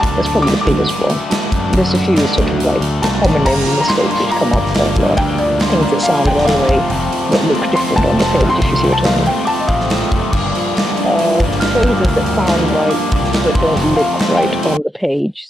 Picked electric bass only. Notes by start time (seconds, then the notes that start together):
0.03 D2
0.67 D2
1.52 F#2
1.73 F#2
2.38 D2
2.81 D2
3.02 C2
3.25 A1
3.46 G1
4.53 G1
4.96 G2
5.18 D2
6.25 E1
6.69 F1
6.90 F1
7.98 F1
8.41 F2
8.62 C2
9.69 A1
10.12 F#1
10.33 G1
11.40 G1
11.83 G2
12.05 D2
13.12 C2
13.55 F1
13.76 F1